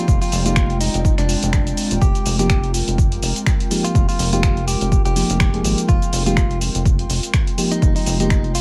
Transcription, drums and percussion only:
0.08 kick, cabasa
0.22 open hi-hat, cabasa
0.32 open hi-hat, cabasa
0.46 closed hi-hat, cabasa
0.56 finger snap, kick, cabasa
0.70 closed hi-hat
0.81 open hi-hat, cabasa
0.94 closed hi-hat, cabasa
1.05 kick, cabasa
1.18 finger snap, closed hi-hat, cabasa
1.29 open hi-hat, cabasa
1.43 closed hi-hat, cabasa
1.53 finger snap, kick, cabasa
1.67 closed hi-hat, cabasa
1.77 open hi-hat, cabasa
1.91 closed hi-hat, cabasa
2.02 kick, cabasa
2.15 closed hi-hat, cabasa
2.26 open hi-hat, cabasa
2.39 closed hi-hat, cabasa
2.50 finger snap, kick, cabasa
2.64 closed hi-hat
2.74 open hi-hat, cabasa
2.88 closed hi-hat, cabasa
2.98 kick, cabasa
3.12 closed hi-hat
3.22 open hi-hat, cabasa
3.36 closed hi-hat, cabasa
3.46 finger snap, kick, cabasa
3.60 closed hi-hat
3.71 open hi-hat, cabasa
3.85 closed hi-hat, cabasa
3.95 kick, cabasa
4.09 open hi-hat, cabasa
4.19 open hi-hat, cabasa
4.33 closed hi-hat, cabasa
4.43 finger snap, kick, cabasa
4.57 closed hi-hat
4.68 open hi-hat, cabasa
4.81 closed hi-hat, cabasa
4.92 kick, cabasa
5.05 closed hi-hat, cabasa
5.16 open hi-hat, cabasa
5.30 closed hi-hat, cabasa
5.40 finger snap, kick, cabasa
5.54 closed hi-hat
5.64 open hi-hat, cabasa
5.78 closed hi-hat, cabasa
5.89 kick, cabasa
6.02 closed hi-hat, cabasa
6.13 open hi-hat, cabasa
6.26 closed hi-hat, cabasa
6.37 finger snap, kick, cabasa
6.51 closed hi-hat
6.61 open hi-hat, cabasa
6.75 closed hi-hat, cabasa
6.85 kick, cabasa
6.99 closed hi-hat
7.10 open hi-hat, cabasa
7.23 closed hi-hat, cabasa
7.34 finger snap, kick, cabasa
7.47 closed hi-hat
7.58 open hi-hat, cabasa
7.72 closed hi-hat, cabasa
7.82 kick, cabasa
7.96 open hi-hat, cabasa
8.06 open hi-hat, cabasa
8.20 closed hi-hat, cabasa
8.30 finger snap, kick, cabasa
8.44 closed hi-hat
8.55 open hi-hat, cabasa

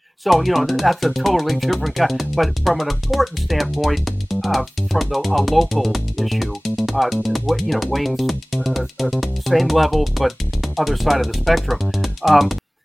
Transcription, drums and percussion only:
0.32 kick, closed hi-hat
0.46 closed hi-hat
0.56 closed hi-hat
0.69 closed hi-hat
0.79 kick, closed hi-hat
0.92 closed hi-hat
1.03 closed hi-hat
1.16 closed hi-hat
1.26 kick, closed hi-hat
1.39 closed hi-hat
1.50 closed hi-hat
1.63 closed hi-hat
1.73 kick, closed hi-hat
1.86 closed hi-hat
1.96 closed hi-hat
2.10 closed hi-hat
2.20 kick, closed hi-hat
2.33 closed hi-hat
2.43 closed hi-hat
2.57 closed hi-hat
2.67 kick, closed hi-hat
2.80 closed hi-hat
2.90 closed hi-hat
3.03 closed hi-hat
3.14 kick, closed hi-hat
3.27 closed hi-hat
3.37 closed hi-hat
3.50 closed hi-hat
3.60 kick, closed hi-hat
3.74 closed hi-hat
3.84 closed hi-hat
3.97 closed hi-hat
4.07 kick, closed hi-hat
4.21 closed hi-hat
4.31 closed hi-hat
4.44 closed hi-hat
4.54 kick, closed hi-hat
4.67 closed hi-hat
4.78 closed hi-hat
4.91 closed hi-hat
5.01 kick, closed hi-hat
5.14 closed hi-hat
5.24 closed hi-hat
5.38 closed hi-hat
5.48 kick, closed hi-hat
5.61 closed hi-hat
5.71 closed hi-hat
5.85 closed hi-hat
5.95 kick, closed hi-hat
6.08 closed hi-hat
6.18 closed hi-hat
6.32 closed hi-hat
6.42 kick, closed hi-hat
6.55 closed hi-hat
6.65 closed hi-hat
6.78 closed hi-hat
6.89 kick, closed hi-hat
7.02 closed hi-hat
7.12 closed hi-hat
7.25 closed hi-hat
7.35 kick, closed hi-hat
7.49 closed hi-hat
7.59 closed hi-hat
7.72 closed hi-hat
7.82 kick, closed hi-hat
7.96 closed hi-hat
8.06 closed hi-hat
8.19 closed hi-hat
8.29 kick, closed hi-hat
8.43 closed hi-hat
8.53 closed hi-hat
8.66 closed hi-hat
8.76 kick, closed hi-hat
8.89 closed hi-hat
8.99 closed hi-hat
9.13 closed hi-hat
9.23 kick, closed hi-hat
9.36 closed hi-hat
9.46 closed hi-hat
9.60 closed hi-hat
9.70 kick, closed hi-hat
9.83 closed hi-hat
9.93 closed hi-hat
10.07 closed hi-hat
10.17 kick, closed hi-hat
10.30 closed hi-hat
10.40 closed hi-hat
10.53 closed hi-hat
10.63 kick, closed hi-hat
10.77 closed hi-hat
10.87 closed hi-hat
11.00 closed hi-hat
11.10 kick, closed hi-hat
11.24 closed hi-hat
11.34 closed hi-hat
11.47 closed hi-hat
11.57 kick, closed hi-hat
11.71 closed hi-hat
11.81 closed hi-hat
11.94 closed hi-hat
12.04 kick, closed hi-hat
12.17 closed hi-hat
12.28 closed hi-hat
12.41 closed hi-hat
12.51 kick, closed hi-hat

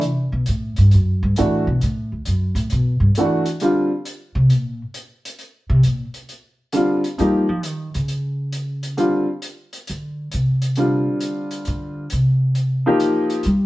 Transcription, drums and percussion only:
0.01 closed hi-hat
0.46 closed hi-hat
0.76 closed hi-hat
0.91 closed hi-hat
1.36 closed hi-hat
1.81 closed hi-hat
2.25 closed hi-hat
2.56 closed hi-hat
2.70 closed hi-hat
3.15 closed hi-hat
3.46 closed hi-hat
3.60 closed hi-hat
4.05 closed hi-hat
4.50 closed hi-hat
4.94 closed hi-hat
5.25 closed hi-hat
5.39 closed hi-hat
5.83 closed hi-hat
6.14 closed hi-hat
6.29 closed hi-hat
6.72 closed hi-hat
7.04 closed hi-hat
7.19 closed hi-hat
7.63 closed hi-hat
7.94 closed hi-hat
8.08 closed hi-hat
8.53 closed hi-hat
8.83 closed hi-hat
8.98 closed hi-hat
9.42 closed hi-hat
9.73 closed hi-hat
9.87 closed hi-hat
10.32 closed hi-hat
10.62 closed hi-hat
10.76 closed hi-hat
11.20 closed hi-hat
11.51 closed hi-hat
11.65 closed hi-hat
12.10 closed hi-hat
12.55 closed hi-hat
13.00 closed hi-hat
13.30 closed hi-hat
13.43 closed hi-hat

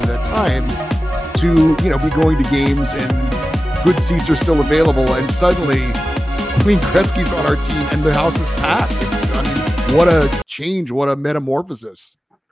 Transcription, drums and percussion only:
0.03 kick, snare, closed hi-hat, shaker
0.14 closed hi-hat
0.25 open hi-hat, shaker
0.36 snare, shaker
0.47 kick, closed hi-hat, shaker
0.58 closed hi-hat
0.69 snare, open hi-hat, shaker
0.80 closed hi-hat, shaker
0.90 kick, snare, closed hi-hat, shaker
1.02 closed hi-hat
1.13 open hi-hat, shaker
1.23 closed hi-hat, shaker
1.35 kick, closed hi-hat, shaker
1.46 closed hi-hat
1.56 snare, open hi-hat, shaker
1.68 closed hi-hat, shaker
1.78 kick, snare, closed hi-hat, shaker
1.89 closed hi-hat
2.00 open hi-hat, shaker
2.11 closed hi-hat, shaker
2.22 kick, closed hi-hat, shaker
2.33 closed hi-hat
2.44 snare, open hi-hat, shaker
2.55 closed hi-hat, shaker
2.65 kick, snare, closed hi-hat, shaker
2.77 closed hi-hat
2.88 open hi-hat, shaker
2.99 snare, closed hi-hat, shaker
3.10 kick, closed hi-hat, shaker
3.21 closed hi-hat
3.32 snare, open hi-hat, shaker
3.42 closed hi-hat, shaker
3.54 kick, snare, closed hi-hat, shaker
3.65 closed hi-hat
3.76 open hi-hat, shaker
3.87 snare, shaker
3.97 kick, closed hi-hat, shaker
4.08 closed hi-hat
4.19 snare, open hi-hat, shaker
4.30 closed hi-hat, shaker
4.41 kick, snare, closed hi-hat, shaker
4.52 closed hi-hat
4.63 open hi-hat, shaker
4.74 closed hi-hat, shaker
4.85 kick, closed hi-hat, shaker
4.96 closed hi-hat
5.06 snare, open hi-hat, shaker
5.18 closed hi-hat, shaker
5.29 kick, snare, closed hi-hat, shaker
5.40 closed hi-hat
5.51 snare, open hi-hat, shaker
5.62 closed hi-hat, shaker
5.73 kick, snare, closed hi-hat, shaker
5.84 closed hi-hat
5.94 snare, open hi-hat, shaker
6.05 closed hi-hat, shaker
6.16 kick, snare, closed hi-hat, shaker
6.27 closed hi-hat
6.38 snare, open hi-hat, shaker
6.49 closed hi-hat, shaker
6.60 kick, snare, closed hi-hat, shaker
6.71 closed hi-hat
6.82 snare, open hi-hat, shaker
6.93 closed hi-hat, shaker
7.04 kick, snare, closed hi-hat, shaker
7.15 closed hi-hat
7.26 snare, open hi-hat, shaker
7.37 closed hi-hat, shaker
7.48 kick, snare, closed hi-hat, shaker
7.59 closed hi-hat
7.70 snare, open hi-hat, shaker
7.80 closed hi-hat, shaker
7.92 kick, snare, closed hi-hat, shaker
8.03 closed hi-hat
8.13 snare, open hi-hat, shaker
8.24 closed hi-hat, shaker
8.35 kick, snare, closed hi-hat, shaker
8.46 closed hi-hat
8.57 snare, open hi-hat, shaker
8.68 closed hi-hat, shaker
8.79 kick, snare, closed hi-hat, shaker
8.90 snare, closed hi-hat
9.01 snare, open hi-hat, shaker
9.12 snare, closed hi-hat, shaker
9.23 kick, snare, closed hi-hat, shaker
9.34 snare, closed hi-hat
9.44 snare, open hi-hat, shaker
9.55 snare, closed hi-hat, shaker
9.67 kick, snare, closed hi-hat, shaker
9.78 snare, closed hi-hat
9.89 snare, open hi-hat, shaker
10.00 snare, shaker
10.10 kick, snare, closed hi-hat, shaker
10.22 snare, closed hi-hat
10.32 snare, open hi-hat, shaker

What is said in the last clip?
at that time to you know be going to games and good seats are still available and suddenly Wayne Gretzky's on our team and the house is packed. It's I mean what a change, what a metamorphosis.